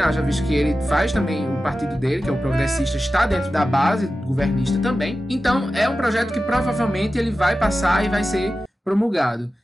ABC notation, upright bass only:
X:1
M:4/4
L:1/8
Q:1/4=111
K:Bdor
V:1 name="Upright bass" clef=bass
=C,,4 =G,,2 D,, C,, | B,,,4 F,,4 | A,,,4 E,,4 | D,,4 A,,,4 |]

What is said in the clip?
Haja visto que ele faz também o partido dele, que é o progressista, está dentro da base governista também. Então, é um projeto que provavelmente ele vai passar e vai ser promulgado.